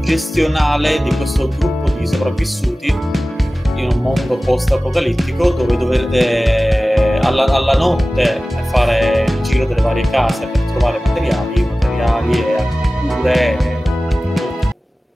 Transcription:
Already playing: fingered electric bass C#2, tonewheel organ E3 C#4 C#5, tine electric piano A3 C#4 E4 A4
0.08 finger snap, snare, closed hi-hat
0.34 fingered electric bass A1, snare, closed hi-hat
0.47 fingered electric bass C#2
0.59 fingered electric bass A1, kick, closed hi-hat
0.84 tine electric piano A3 C#4 E4 G#4, closed hi-hat
0.98 fingered electric bass C#2
1.11 fingered electric bass C2, finger snap, snare, closed hi-hat
1.36 fingered electric bass C#2, kick, closed hi-hat
1.50 snare
1.61 fingered electric bass D2, tonewheel organ E3 D4, tine electric piano A3 D4 E4 A4, kick, closed hi-hat
1.87 kick, snare, closed hi-hat
2.00 fingered electric bass E2
2.13 fingered electric bass F#2, finger snap, snare, closed hi-hat
2.38 fingered electric bass G#2, kick, closed hi-hat
2.51 closed hi-hat
2.64 kick, closed hi-hat
2.89 fingered electric bass F#2, tine electric piano A3 D4 E4 G#4, kick, closed hi-hat
2.97 tine electric piano A4
3.02 fingered electric bass E2, closed hi-hat
3.15 fingered electric bass D2, finger snap, snare, closed hi-hat
3.40 fingered electric bass E1, kick, closed hi-hat
3.53 fingered electric bass F1, snare
3.65 fingered electric bass F#1, tonewheel organ F#3 C#4, tine electric piano A3 C#4 F#4 A4, kick, closed hi-hat
3.91 kick, closed hi-hat
4.05 fingered electric bass A1
4.17 finger snap, snare, closed hi-hat
4.42 fingered electric bass F#1, snare, closed hi-hat
4.56 fingered electric bass A1
4.67 fingered electric bass F#1, kick, closed hi-hat
4.94 closed hi-hat
5.07 fingered electric bass A1
5.19 fingered electric bass E1, finger snap, snare, closed hi-hat
5.32 tine electric piano C#4 A4
5.44 fingered electric bass D#1, tine electric piano E4 C#5, kick, closed hi-hat
5.57 tine electric piano C#4 A4, snare
5.68 fingered electric bass E1, tonewheel organ E3 G#3 B3 G#4, tine electric piano G#3 B3 E4 G#4, kick, closed hi-hat
5.95 kick, closed hi-hat
6.08 fingered electric bass F#1
6.21 finger snap, snare, closed hi-hat
6.34 muted fingered electric bass stroke
6.46 fingered electric bass G#1, tine electric piano E5, kick, closed hi-hat
6.58 closed hi-hat
6.71 tine electric piano F#5, kick, closed hi-hat
6.96 fingered electric bass A1, tine electric piano G#3 B3 E4 G#4, kick, closed hi-hat
7.10 fingered electric bass G#1
7.23 fingered electric bass E1, tine electric piano G#5, finger snap, snare, closed hi-hat
7.48 fingered electric bass E1, tine electric piano B5, kick, closed hi-hat
7.61 fingered electric bass D#1
7.72 fingered electric bass E1, tine electric piano G#3 B3 E4 G#4, violin section E4 B4 G#5, tonewheel organ F#4, kick, closed hi-hat
7.99 kick, closed hi-hat
8.12 fingered electric bass G#1
8.25 finger snap, snare, closed hi-hat
8.38 muted fingered electric bass stroke
8.50 fingered electric bass E1, closed hi-hat
8.76 fingered electric bass G#1, kick, closed hi-hat
9.00 tine electric piano G#3 B3 E4 G#4, closed hi-hat
9.14 fingered electric bass E1, closed hi-hat
9.27 fingered electric bass G1, finger snap, snare, closed hi-hat
9.52 fingered electric bass G#1, kick, closed hi-hat
9.77 fingered electric bass A1, tine electric piano A3 C#4 E4 A4, tonewheel organ A3 C#4 A4, violin section E4 C#5 A5, kick, closed hi-hat
10.04 kick, snare, closed hi-hat
10.17 fingered electric bass G#1
10.29 finger snap, snare, closed hi-hat
10.43 muted fingered electric bass stroke
10.55 fingered electric bass A1, kick, snare, closed hi-hat
10.80 kick, closed hi-hat
11.05 fingered electric bass B1, tine electric piano A3 C#4 E4 A4, kick, closed hi-hat
11.19 fingered electric bass C#2
11.31 fingered electric bass B1, finger snap, snare, closed hi-hat
11.57 fingered electric bass A1, kick, closed hi-hat
11.70 fingered electric bass A#1
11.82 fingered electric bass B1, tonewheel organ D#3 B3 F#4, tine electric piano B3 D#4 F#4 A4, violin section F#4 D#5 B5, kick, closed hi-hat
12.07 kick, closed hi-hat
12.21 fingered electric bass D#2
12.33 finger snap, snare, closed hi-hat
12.59 fingered electric bass B1, closed hi-hat
12.71 fingered electric bass D#2, closed hi-hat
12.84 fingered electric bass B1, kick, closed hi-hat
13.09 tine electric piano B3 D#4 F#4 A4, closed hi-hat
13.22 fingered electric bass D#2
13.35 fingered electric bass D2, finger snap, snare, closed hi-hat
13.60 fingered electric bass D#2, kick, closed hi-hat
13.85 fingered electric bass E2, tonewheel organ E3 G#3 B3 G#4, tine electric piano B3 E4 G#4 B4, violin section G#4 E5 B5, kick, closed hi-hat
14.11 kick, closed hi-hat
14.24 fingered electric bass F#2
14.36 finger snap, snare, closed hi-hat
14.50 muted fingered electric bass stroke
14.62 fingered electric bass G#2, kick, closed hi-hat

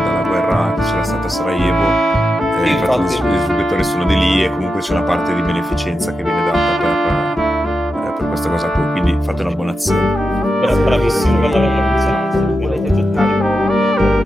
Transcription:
Already playing: upright bass A1, nylon-string guitar A2 D3 A3 D4 E4, trumpet A3 E4
0.23 trumpet A3 E4, nylon-string guitar A3 D4 E4
0.50 upright bass A2, nylon-string guitar D3 A3 D4 E4
0.77 upright bass A1, nylon-string guitar A2 D3 A3 D4 E4, trumpet A3 D4
1.05 nylon-string guitar D3 A3 D4 E4, trumpet A#3 D4
1.32 nylon-string guitar A3 D4 E4, trumpet C4 E4
1.58 upright bass A1, nylon-string guitar A2 E3 A3 C#4 E4, trumpet C#4 E4
1.86 nylon-string guitar A3 C#4 E4
2.13 upright bass A2, nylon-string guitar E3 A3 C#4 E4
2.39 upright bass A1, nylon-string guitar A2 E3 A3 C#4 E4, trumpet E4 A4
2.68 nylon-string guitar E3 A3 C#4 E4
2.95 nylon-string guitar A3 C#4 E4, trumpet F4 A4
3.21 upright bass D2, nylon-string guitar D3 A3 D4 F4, trumpet D4 F4
3.48 nylon-string guitar A3 D4 F4, trumpet D4 F4
3.78 nylon-string guitar D3 A3 D4 F4, upright bass D3
4.03 upright bass D2, nylon-string guitar D3 A3 D4 F4, trumpet A3 E4
4.34 nylon-string guitar D3 A3 D4 F4, trumpet D4 F4
4.60 nylon-string guitar A3 D4 F4, trumpet D4 F4
4.87 upright bass D2, nylon-string guitar D3 A3 D4 F4, trumpet A3 D4
5.18 nylon-string guitar A3 D4 F4
5.45 upright bass D3, nylon-string guitar D3 A3 D4 F4
5.72 upright bass D2, nylon-string guitar D3 A3 D4 F4
5.99 nylon-string guitar D3 A3 D4 F4
6.24 nylon-string guitar A3 D4 F4, trumpet F4 A4
6.52 upright bass D2, nylon-string guitar D3 A3 D4 F4, trumpet D4 F4
6.79 trumpet D4 F4, nylon-string guitar D4 F4
6.83 nylon-string guitar A3
7.09 nylon-string guitar D3 A3 D4 F4, upright bass D3
7.36 upright bass D2, nylon-string guitar D3 A3 D4 F4, trumpet A3 E4
7.64 nylon-string guitar D3 A3 D4 F4, trumpet D4 F4
7.93 nylon-string guitar A3 D4 F4, trumpet C4 E4
8.20 upright bass D2, nylon-string guitar D3 A3 D4 F4, trumpet A3 D4
8.49 nylon-string guitar A3 D4 F4
8.75 upright bass D3, nylon-string guitar D3 A3 D4 F4
9.03 upright bass D2, nylon-string guitar D3 A3 D4 F4
9.31 nylon-string guitar D3 A3 D4 F4
9.59 nylon-string guitar A3 D4 F4
9.86 upright bass G1, nylon-string guitar G2 D3 G3 A#3 D4 G4, trumpet D4 A4
10.00 nylon-string guitar G3 A#3 D4 G4
10.16 trumpet D#4 G4
10.29 nylon-string guitar G3 A#3 D4 G4
10.42 nylon-string guitar G3 A#3 D4 G4, trumpet A#4 D5
10.68 upright bass G1, nylon-string guitar G2 D3 G3 A#3 D4 G4, trumpet G4 A#4
10.83 nylon-string guitar G3 A#3 D4 G4
10.96 trumpet G4 A#4
11.12 nylon-string guitar G3 A#3 D4 G4
11.21 upright bass D2, nylon-string guitar G3, trumpet A4
11.25 nylon-string guitar A#3 D4 G4, trumpet F4
11.51 upright bass C2, nylon-string guitar C3 E3 G3 E4 G4, trumpet E4 G4
11.66 nylon-string guitar G3 E4 G4
11.93 nylon-string guitar G3 E4 G4
12.06 nylon-string guitar E3 G3 E4 G4
12.33 upright bass C2, nylon-string guitar C3 E3 G3 E4 G4
12.47 nylon-string guitar G3 E4 G4
12.75 nylon-string guitar G3 E4 G4
12.88 upright bass G2, nylon-string guitar E3 G3 E4 G4
13.16 upright bass G1, nylon-string guitar G2 D3 G3 A#3 D4 G4, trumpet D4 A4
13.31 nylon-string guitar G3 A#3 D4 G4
13.42 trumpet D#4 G4
13.59 nylon-string guitar G3 A#3 D4 G4
13.69 nylon-string guitar G3 A#3 D4, trumpet A#4 D5
13.73 nylon-string guitar G4
13.94 trumpet G4 A#4
13.99 upright bass G1, nylon-string guitar G2 D3 G3 A#3 D4 G4
14.13 nylon-string guitar G3 A#3 G4
14.22 trumpet G4

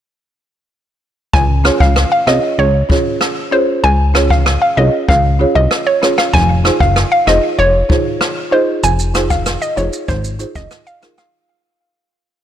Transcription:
1.33 analog synth bass C#2, synth pluck G#5, kick
1.64 marimba C#4 F4 G#4 C#5, cross-stick
1.80 analog synth bass C#2, synth pluck F5, kick
1.96 cross-stick
2.12 synth pluck F5
2.26 analog synth bass C2, marimba C#4 F4 G#4 C#5, synth pluck D#5, cross-stick
2.58 analog synth bass C#2, synth pluck C#5
2.89 marimba C#4 F4 G#4 C#5, kick
3.21 cross-stick
3.51 marimba C#4 F4 G#4 C#5, synth pluck C5
3.84 analog synth bass C#2, synth pluck G#5
4.14 marimba C#4 F4 G#4 C#5, cross-stick
4.30 synth pluck F5, kick
4.46 cross-stick
4.62 synth pluck F5
4.77 analog synth bass C2, marimba C#4 F4 G#4 C#5, synth pluck D#5
5.09 analog synth bass C#2, synth pluck F5, kick
5.39 marimba C#4 F4 G#4 C#5
5.55 analog synth bass C2, synth pluck D#5
5.71 cross-stick
5.87 synth pluck C#5
6.02 marimba C#4 F4 G#4 C#5, cross-stick
6.18 synth pluck F5, cross-stick
6.33 analog synth bass F1, synth pluck G#5, kick
6.64 marimba D#4 F4 G#4 C5, cross-stick
6.80 analog synth bass F#1, synth pluck F5, kick
6.96 cross-stick
7.12 synth pluck F5
7.27 analog synth bass F1, marimba D#4 F4 G#4 C5, synth pluck D#5, cross-stick
7.59 analog synth bass F1, synth pluck C#5
7.89 marimba D#4 F4 G#4 C5, kick
8.21 cross-stick
8.51 marimba D#4 F4 G#4 D#5, synth pluck C5
8.84 analog synth bass F1, synth pluck G#5, shaker
8.99 shaker
9.14 marimba D#4 F4 G#4 C5, cross-stick, closed hi-hat, shaker
9.30 synth pluck F5, kick, shaker
9.46 cross-stick, shaker
9.62 synth pluck D#5, shaker
9.76 analog synth bass F1, marimba D#4 F4 G#4 C5, synth pluck C#5, closed hi-hat, shaker
9.93 shaker
10.08 analog synth bass G#1, synth pluck C5, kick, shaker
10.24 shaker
10.39 marimba D#4 F4 G#4 C5, closed hi-hat, shaker
10.55 analog synth bass F#1, synth pluck D#5, kick, shaker
10.71 cross-stick, shaker
10.87 synth pluck F5, shaker
11.01 marimba D#4 F4 G#4 A#4, cross-stick, closed hi-hat, shaker
11.18 synth pluck F5, cross-stick, shaker

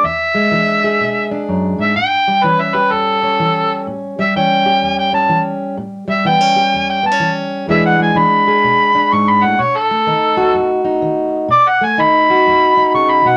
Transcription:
0.04 steel-string acoustic guitar E2, harmonica E5
0.35 steel-string acoustic guitar G#3
0.52 steel-string acoustic guitar E3 D4
0.84 steel-string acoustic guitar G#4
1.01 steel-string acoustic guitar B2
1.31 steel-string acoustic guitar D4
1.49 steel-string acoustic guitar F#2
1.78 steel-string acoustic guitar G#2, harmonica E5
1.96 steel-string acoustic guitar A2, harmonica G5
2.28 steel-string acoustic guitar G3
2.44 steel-string acoustic guitar E3 C#4, harmonica B4
2.61 harmonica E5
2.74 steel-string acoustic guitar G4, harmonica B4
2.90 steel-string acoustic guitar E2, harmonica A4
3.23 steel-string acoustic guitar C#4
3.40 steel-string acoustic guitar E3
3.87 steel-string acoustic guitar A2
4.19 steel-string acoustic guitar G3, harmonica E5
4.36 steel-string acoustic guitar E3 C#4, harmonica G5
4.66 steel-string acoustic guitar G4
4.82 steel-string acoustic guitar E2
4.99 harmonica G5
5.13 steel-string acoustic guitar C#4, harmonica A5
5.29 steel-string acoustic guitar E3
5.78 steel-string acoustic guitar A2
6.08 steel-string acoustic guitar G3, harmonica E5
6.25 steel-string acoustic guitar E3 B3, harmonica G5
6.41 steel-string acoustic guitar C#4
6.56 steel-string acoustic guitar G4
6.74 steel-string acoustic guitar E2
6.90 harmonica G5
7.03 steel-string acoustic guitar B3, harmonica A5
7.12 steel-string acoustic guitar C#4
7.20 steel-string acoustic guitar E3
7.67 steel-string acoustic guitar E2 E3 G#3 D4 G#4, harmonica E5
7.86 harmonica F#5
7.99 steel-string acoustic guitar G#3, harmonica G#5
8.15 steel-string acoustic guitar E3 D4, harmonica B5
8.48 steel-string acoustic guitar G#4
8.64 steel-string acoustic guitar B2
8.95 steel-string acoustic guitar D4
9.12 steel-string acoustic guitar G#2, harmonica C#6
9.30 harmonica B5
9.43 steel-string acoustic guitar A2, harmonica F#5
9.59 steel-string acoustic guitar B2, harmonica C#5
9.77 harmonica A4
9.91 steel-string acoustic guitar A3
10.07 steel-string acoustic guitar D#3 D#4
10.37 steel-string acoustic guitar F#4
10.54 steel-string acoustic guitar F#2
10.84 steel-string acoustic guitar D#4
11.02 steel-string acoustic guitar D#3
11.49 steel-string acoustic guitar B2, harmonica D5
11.68 harmonica F#5
11.81 steel-string acoustic guitar A3, harmonica G#5
11.98 steel-string acoustic guitar D#3 D#4, harmonica B5
12.30 steel-string acoustic guitar F#4
12.47 steel-string acoustic guitar F#2
12.77 steel-string acoustic guitar D#4
12.94 steel-string acoustic guitar C#3, harmonica C#6
13.11 harmonica B5
13.25 steel-string acoustic guitar B2, harmonica F#5

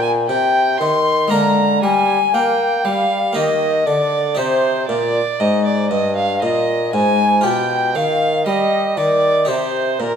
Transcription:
Already playing: harpsichord A#2 A#4, bassoon A#2
0.02 violin G#5, flute G#5
0.27 bassoon C3, harpsichord C3, violin G5, flute G5
0.78 bassoon D#3, harpsichord D#3, violin C6, flute C6
1.28 bassoon D3, harpsichord G#3 A#3 A#4, violin A#5, flute A#5
1.32 harpsichord D3
1.82 bassoon G3, harpsichord G3, flute G#5, violin G#5
2.33 bassoon A#3, harpsichord A#3, flute G5, violin G5
2.84 bassoon G3, harpsichord G3, flute F5, violin F5
3.33 bassoon D#3, harpsichord D#3 A#3 G4, violin D#5, flute D#5
3.86 bassoon D3, harpsichord D3, violin D5, flute D5
4.35 bassoon C3, harpsichord C3 D#4 G4, violin C5, flute C5
4.88 bassoon A#2, harpsichord A#2, violin D5, flute D5
5.40 bassoon G#2, harpsichord G#2, violin D#5, flute D#5
5.65 violin D5, flute D5
5.90 bassoon G2, harpsichord G2, violin D#5, flute D#5
6.16 violin F5, flute F5
6.42 harpsichord A#2, bassoon A#2, violin D#5, flute D#5
6.93 harpsichord G#2, bassoon G#2, violin G#5, flute G#5
7.41 harpsichord B2 F4 G4, bassoon B2, flute G5, violin G5
7.95 harpsichord D#3, bassoon D#3, flute F5, violin F5
8.46 harpsichord G3, bassoon G3, flute D#5, violin D#5
8.97 harpsichord D#3, bassoon D#3, flute D5, violin D5
9.45 harpsichord C3 D#4 G4, bassoon C3, flute C5
9.49 violin C5
9.99 harpsichord A#2, bassoon A#2, flute A#4, violin A#4

